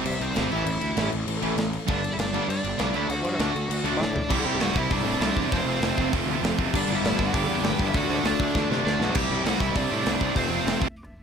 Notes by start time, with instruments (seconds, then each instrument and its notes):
Already playing: distorted electric guitar C3 G3 C4
0.05 picked electric bass C3, lead electric guitar E4 E5, crash
0.20 picked electric bass C2, distorted electric guitar G3 C4, lead electric guitar C4 C5, crash
0.24 distorted electric guitar C3
0.36 picked electric bass G#1, distorted electric guitar C3 G3 C4 E4, snare, crash
0.51 picked electric bass A1, distorted electric guitar A2 E3 A3 C#4 E4, lead electric guitar E4 E5, crash
0.66 picked electric bass A1, crash
0.81 picked electric bass D2, crash
0.96 picked electric bass A1, distorted electric guitar A2 E3 A3 C#4 E4, snare, crash
1.12 picked electric bass A1, crash
1.27 picked electric bass A1, distorted electric guitar A2 E3 A3, crash
1.42 picked electric bass A1, distorted electric guitar A2 E3 A3 C#4 E4, crash
1.56 picked electric bass A1, snare, crash
1.73 crash
1.87 picked electric bass G1, distorted electric guitar G2 D3 G3 B3 D4, lead electric guitar D4, kick, crash
1.91 lead electric guitar D5
2.04 crash
2.13 lead electric guitar E4 E5
2.17 picked electric bass G1, lead electric guitar D4 D5, snare, crash
2.33 distorted electric guitar G2 D3 G3 B3 D4, crash
2.49 picked electric bass G2, lead electric guitar D4 D5, crash
2.63 picked electric bass G1, distorted electric guitar G2 D3 G3, crash
2.78 picked electric bass C2, distorted electric guitar G2 D3 G3 B3 D4, snare, crash
2.93 picked electric bass D2, distorted electric guitar D3 F#3 A3 D4, lead electric guitar E4 E5, crash
3.09 picked electric bass D2, lead electric guitar F#4 F#5, crash
3.24 picked electric bass G2, crash
3.39 picked electric bass D2, distorted electric guitar D3 F#3 A3 D4, snare, crash
3.55 picked electric bass D2, crash
3.68 picked electric bass D2, distorted electric guitar D3 A3, crash
3.72 distorted electric guitar D4
3.84 picked electric bass D2, distorted electric guitar D3 F#3 A3 D4, crash
4.00 picked electric bass A2, lead electric guitar D4 D5, snare
4.16 floor tom
4.30 picked electric bass C2, distorted electric guitar C3 G3 C4 E4, lead electric guitar G4 G5, kick, crash
4.39 lead electric guitar F#5
4.44 picked electric bass C2, distorted electric guitar C3 G3 C4 E4, lead electric guitar G4 G5
4.59 picked electric bass C2, distorted electric guitar C3 G3 C4 E4, lead electric guitar F#4, snare, open hi-hat
4.63 lead electric guitar F#5
4.74 picked electric bass C2, distorted electric guitar C3 G3 C4 E4, lead electric guitar E4, kick
4.78 lead electric guitar E5
4.89 picked electric bass C2, distorted electric guitar C3 G3 C4 E4, lead electric guitar D4 D5, kick, open hi-hat
5.04 picked electric bass A2, distorted electric guitar C3 G3 C4 E4
5.20 picked electric bass C2, distorted electric guitar C3 G3 C4 E4, snare, open hi-hat
5.36 picked electric bass E2, distorted electric guitar C3 G3 C4 E4, kick
5.51 picked electric bass F1, distorted electric guitar F2 C3 F3 A3 C4, lead electric guitar C4 C5, kick, open hi-hat
5.65 picked electric bass F1, distorted electric guitar F2 C3 F3 A3 C4
5.80 picked electric bass F1, distorted electric guitar F2 C3 F3 A3 C4, snare, open hi-hat
5.96 picked electric bass F1, distorted electric guitar F2 C3 F3 A3 C4, kick
6.12 picked electric bass F1, distorted electric guitar F2 C3 F3 A3 C4, kick, open hi-hat
6.26 picked electric bass D2, distorted electric guitar F2 C3 F3 A3 C4
6.42 picked electric bass F1, distorted electric guitar F2 C3 F3 A3 C4, snare, open hi-hat
6.57 picked electric bass F#1, distorted electric guitar F2 C3 F3 A3 C4, kick
6.73 picked electric bass G1, distorted electric guitar G2 D3 G3 B3 D4, lead electric guitar D4 D5, kick, crash
6.87 picked electric bass G1, distorted electric guitar G2 D3 G3 B3 D4
6.95 lead electric guitar E4 E5
7.01 picked electric bass G1, distorted electric guitar G2 D3 G3 B3 D4, lead electric guitar E4, open hi-hat
7.06 lead electric guitar E5, snare
7.18 picked electric bass G1, distorted electric guitar G2 D3 G3 B3 D4, kick
7.26 lead electric guitar F#4 F#5
7.32 picked electric bass G1, distorted electric guitar G2 D3 G3 B3 D4, lead electric guitar G4 G5, kick, open hi-hat
7.47 picked electric bass E2, distorted electric guitar G2 D3 G3 B3 D4
7.62 picked electric bass G1, distorted electric guitar G2 D3 G3 B3 D4, lead electric guitar G4 G5, snare, open hi-hat
7.76 picked electric bass G1, distorted electric guitar G2 D3 G3 B3 D4, kick
7.88 lead electric guitar E4 E5
7.92 picked electric bass D2, distorted electric guitar D3 F#3 A3 D4, kick, open hi-hat
7.97 lead electric guitar F#4 F#5
8.09 picked electric bass D2, distorted electric guitar D3 F#3 A3 D4
8.23 picked electric bass D2, distorted electric guitar D3 F#3 A3 D4, lead electric guitar D4 D5, snare, open hi-hat
8.40 picked electric bass D2, distorted electric guitar D3 F#3 A3 D4, kick
8.54 picked electric bass D2, distorted electric guitar D3 F#3 A3 D4, kick, snare
8.70 picked electric bass C3, distorted electric guitar D3 F#3 A3 D4, snare
8.84 picked electric bass D2, distorted electric guitar D3 F#3 A3 D4, lead electric guitar D4 D5, snare
8.99 picked electric bass B1, distorted electric guitar D3 F#3 A3 D4, lead electric guitar F#5, snare
9.03 lead electric guitar F#4
9.13 picked electric bass C2, distorted electric guitar C3 G3 C4 E4, lead electric guitar G4 G5, kick, crash
9.28 picked electric bass C2, distorted electric guitar C3 G3 C4 E4
9.44 picked electric bass C2, distorted electric guitar C3 G3 C4 E4, lead electric guitar F#4 F#5, snare, open hi-hat
9.59 picked electric bass C2, distorted electric guitar C3 G3 C4 E4, lead electric guitar E4 E5, kick
9.75 picked electric bass C2, distorted electric guitar C3 G3 C4 E4, lead electric guitar D4 D5, kick, open hi-hat
9.90 picked electric bass A2, distorted electric guitar C3 G3 C4 E4
10.05 picked electric bass C2, distorted electric guitar C3 G3 C4 E4, snare, open hi-hat
10.20 picked electric bass C2, distorted electric guitar C3 G3 C4 E4, kick
10.35 picked electric bass F1, distorted electric guitar F2 C3 F3 A3 C4, lead electric guitar C4 C5, kick, open hi-hat
10.49 picked electric bass F1, distorted electric guitar F2 C3 F3 A3 C4
10.65 picked electric bass F1, distorted electric guitar F2 C3 F3 A3 C4, snare, open hi-hat
10.80 picked electric bass F1, distorted electric guitar F2 C3 F3 A3 C4, kick